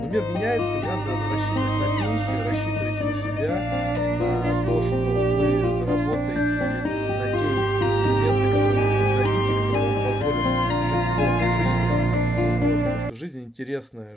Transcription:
0.10 G#1 D#4 C5
0.35 G4 D#5
0.59 F4 D6
0.83 G4 A#5
1.07 F4 A#5
1.32 D#4
1.55 C4 C6
1.80 D4
2.04 D#4 F5
2.28 C4
2.52 D#4 D#5
2.76 D#4
3.00 D4 D5
3.25 D#4
3.36 D#5
3.47 A#1 D4 F5
3.72 C4
3.96 D4 A#4
4.20 F4
4.43 D4 F4
4.67 F4 G4
4.92 C4
5.15 D4
5.40 D4
5.63 F4
5.88 D4 F4
6.12 C4 D4
6.36 D4 G6
6.61 C4
6.84 G#1 G#3 A#3 C4 D#4 G4 D#5
7.09 G4
7.33 F4 C6
7.57 G4
7.81 F4 A#5
8.05 D#4
8.29 C4 G5
8.53 D4
8.77 D#4 G#5
9.01 C4
9.25 D#4 C6
9.49 D#4
9.72 D4 G#5
9.97 D#4
10.20 A#1 D3 D4 F4 C6
10.45 C4
10.69 D4 A#5
10.93 F4
11.17 D4 G#5
11.39 F4 A#5 C7
11.65 C4
11.90 D4
12.13 D4
12.38 F4
12.61 D4
12.86 C4

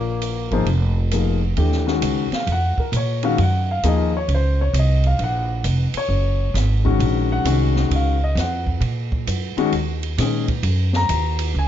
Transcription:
Already playing: A#1 A#2 A#3
0.22 hi-hat pedal, ride
0.51 G#1 F3 A#3 D#4 G#4 C5, ride
0.65 F1, ride
1.11 F3 A#3 D#4 G#4 A#4, cross-stick, hi-hat pedal, ride
1.57 D#2 E3 A3 D4 G4, ride
1.72 snare
1.86 D#3 G#3 C#4 F#4, snare
2.02 C#2, hi-hat pedal, ride
2.31 F5, muted upright bass stroke, snare, ride
2.47 F2, ride
2.52 F#5
2.77 A#4, muted upright bass stroke, kick
2.92 A#2, hi-hat pedal, ride
2.96 C#5
3.23 D#3 G#3 C#4 F#4 F5, ride
3.38 F#2, ride
3.43 F#5
3.71 F5
3.83 D#2 F3 A#3 D#4 G#4, hi-hat pedal, ride
3.88 D#5
4.17 C#5
4.28 C#2, ride
4.35 C5
4.61 C#5
4.73 C2, hi-hat pedal, ride
4.79 D#5
5.04 F5, ride
5.19 A#1, ride
5.24 F#5
5.64 F1, hi-hat pedal, ride
5.94 C#5, muted upright bass stroke, ride
6.08 F#1
6.54 G#1, snare, hi-hat pedal, ride
6.85 D#3 G#3 C#4 F#4, kick
6.99 A#1, ride
7.32 F#5
7.44 C2 D#3 G#3 C#4 F#4, hi-hat pedal, ride
7.76 snare
7.90 C#2, ride
7.95 F5
8.24 D#5
8.35 F2 F#5, snare, hi-hat pedal, ride
8.67 kick
8.80 A#2, ride
9.12 kick
9.27 F#2, hi-hat pedal, ride
9.56 D#3 G#3 C#4 F#4, muted upright bass stroke, ride
9.72 D#2, ride
10.03 ride
10.18 A#2 D#3 G#3 C#4 G#4, snare, hi-hat pedal, ride
10.48 kick, ride
10.63 F#2, ride
10.93 A#5, snare
11.09 D#2, hi-hat pedal, ride
11.39 ride
11.54 C#2
11.59 G#5

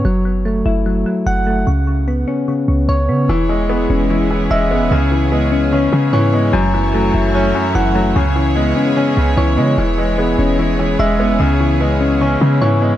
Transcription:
0.05 F#1 F#3
0.25 F#3
0.45 A3
0.66 F#1 E4
0.86 F#3
1.06 F#3
1.26 F#1 F#5
1.47 A3
1.67 C#2 C#3
1.87 C#3
2.08 B3
2.28 C#4
2.48 C#3
2.68 C#2 C#3
2.89 C#2 C#5
3.09 C#3 B3
3.29 E1 E3 B3 E4 G#4 C#5
3.49 E3 G#3
3.69 G#3 B3
3.90 E1 C#4
4.10 E3 E4
4.30 E3
4.50 E1 G#3 E5
4.71 F#1 G#3 B3
4.82 E1
4.91 C#2 C#3
5.11 C#3 E3
5.32 G#3 B3
5.52 C#4
5.72 C#3 C#4
5.93 C#3
6.13 G#2 E3 C#5
6.33 G#3 B3
6.53 F#1 F#2 F#3 A3 F#4
6.74 E3 F#3
6.94 F#3 A3
7.14 F#1 E4
7.35 F#3 C#4
7.55 F#2 F#3
7.75 F#1 E3 F#5
7.95 F#3 A3
8.15 C#2 C#3 B3 G#4
8.36 C#3 E3
8.55 G#3 B3
8.76 C#4
8.97 C#3 C#4
9.17 C#2 C#3
9.37 C#2 E3 C#5
9.57 C#3 G#3 B3
9.78 E1 E3 B3 G#4
9.98 E3 G#3
10.18 G#3 B3
10.39 E1 C#4
10.59 E3 E4
10.79 E3
10.99 E1 G#3 E5
11.20 F#1 G#3 B3
11.30 E1
11.40 C#2 C#3 E4
11.60 C#3 E3
11.80 G#3 B3
12.01 C#4
12.21 C#3 C#4
12.41 C#3
12.62 G#2 E3 C#5
12.82 G#3 B3

